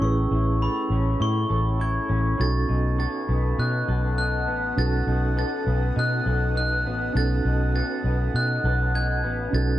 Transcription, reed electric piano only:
0.00 C#4 E4 G#4
0.04 B4
2.37 C#4 D#4 F#4
2.42 A4
4.76 C#4 D#4 F#4
4.81 A4
7.13 C#4 D#4 F#4
7.18 A4
9.50 C#4 D#4 F#4
9.56 A4

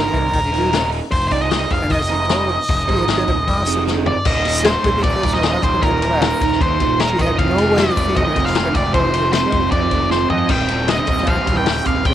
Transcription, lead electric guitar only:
Already playing: A#4
1.11 C5
1.28 C5 D5
1.42 D#5
1.71 F5
1.91 D#5
4.07 D5
4.26 D#5
4.66 C5
5.03 D5
5.34 D#5
5.63 C5
5.82 A#4
6.22 A#4
6.61 C5
7.00 A#4
7.18 D#5
7.38 F5
7.78 D5
8.16 D#5
8.45 F5
8.74 D5
8.94 C5
9.33 C5
9.71 D5
10.11 C5
10.30 D#5
10.50 G5
10.90 D#5
11.28 F5
11.57 G5
11.87 F5
12.06 G5

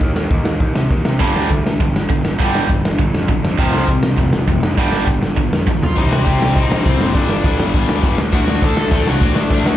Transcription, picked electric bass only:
0.01 D#2
0.14 D#2
0.31 D#2
0.44 D#2
0.60 D#2
0.74 C3
0.91 D#2
1.06 C3
1.21 G1
1.35 D2
1.51 D2
1.65 D2
1.80 G1
1.95 G1
2.10 G1
2.25 G1
2.40 G1
2.55 G1
2.70 G1
2.85 G1
2.99 G1
3.14 F2
3.30 G1
3.44 F2
3.58 F1
3.74 C2
3.88 C2
4.04 C2
4.18 F1
4.33 F1
4.48 F1
4.63 F1
4.78 G1
4.92 G1
5.08 G1
5.23 G1
5.38 G1
5.52 F2
5.68 G1
5.82 B1
5.97 C2
6.12 C2
6.27 C2
6.41 C2
6.56 C2
6.70 A#1
6.86 C2
7.00 F#1
7.15 G1
7.30 G1
7.44 D2
7.58 G1
7.74 G1
7.88 D2
8.03 G1
8.18 D2
8.32 D2
8.46 D2
8.62 D2
8.76 D2
8.91 D2
9.05 C2
9.21 D2
9.35 D2
9.51 D2
9.64 D2

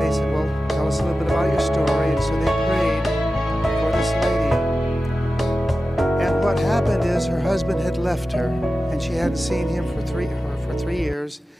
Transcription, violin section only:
2.46 C#4 C#5
3.04 E4 E5
3.34 C#4 C#5
3.63 D#4 D#5
3.94 C#4 C#5

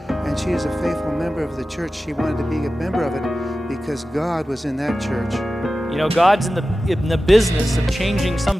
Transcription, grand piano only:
Already playing: C4 F4 A#4 C#5 D#5
0.09 G#1 D#2 C4 D#4 G#4 D#5
0.53 C4 D#4 G#4 C5
0.84 C4 D#4 G#4 D#5
2.18 D#2 A#2 A#3 F4 F#4 D#5
2.93 A#3 F4 F#4 F#5
3.23 A#3 F4 F#4 D#5
4.88 C#2 G#2 A#3 F4 G#4 C#5
5.33 A#3 F4 G#4 C#5
5.63 A#3 F4 G#4 C5
7.58 C#3 A#3
7.88 C4 C5
8.17 C#4 C#5
8.47 F4 F5

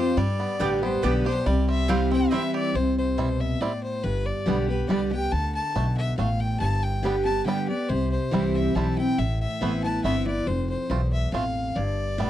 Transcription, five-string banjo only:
Already playing: C4 F4 G4
0.17 G3
0.40 B3
0.60 G3
0.83 B3
1.04 D4
1.26 G4
1.46 G3
1.69 C4
1.89 G3
2.11 C4
2.32 E4
2.54 G4
3.18 G3 C4 E4
3.62 G3 C4 E4
4.48 G3 B3 D4
4.90 G3 B3 D4
5.76 A3 D4
6.19 A3 D4
7.05 G3 B3 D4
7.48 G3 B3 D4
8.33 G3 C4 E4
8.76 G3 C4 E4
9.62 A3 B3 E4
10.05 A3 B3 E4
10.91 A3 C4 F4
11.34 A3 C4 F4
12.20 G3 B3 D4

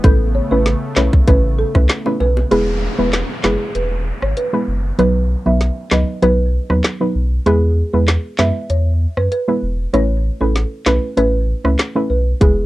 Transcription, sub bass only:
0.04 A1
0.51 A1
0.97 B1
1.28 A1
1.75 C#2
2.20 B1
2.51 E1
2.99 E1
3.44 F#1
3.75 E1
4.22 G#1
4.68 F#1
4.99 B1
5.46 B1
5.92 C#2
6.23 B1
6.70 D#2
7.15 B1
7.46 E2
7.94 E2
8.39 F#2
8.70 E2
9.17 F#2
9.63 E1
9.94 A1
10.41 A1
10.86 B1
11.17 A1
11.65 C#2
12.10 B1
12.41 E1

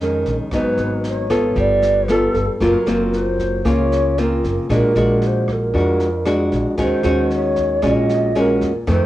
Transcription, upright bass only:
Already playing: F2
0.26 A#1
0.51 G#1
0.78 G#1
1.55 G1
2.34 G1
2.60 F#1
2.86 F#1
3.65 C#2
4.44 F#1
4.69 A#1
4.95 A#1
5.74 F2
6.52 A#1
6.78 D#2
7.04 D#2
7.83 A#1
8.61 E2
8.87 F2

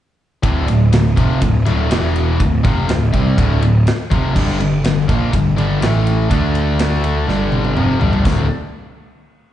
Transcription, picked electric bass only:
0.44 D1
0.68 D1
0.93 D1
1.17 F1
1.42 D1
1.66 D1
1.90 E1
2.40 D1
2.65 F1
2.88 D1
3.14 C2
3.38 D1
3.63 D1
4.12 F1
4.36 G1
4.61 G1
4.85 G1
5.09 A#1
5.34 G1
5.58 G1
5.82 A1
6.31 D2
7.28 G1
7.76 F1
8.00 G1
8.26 D1

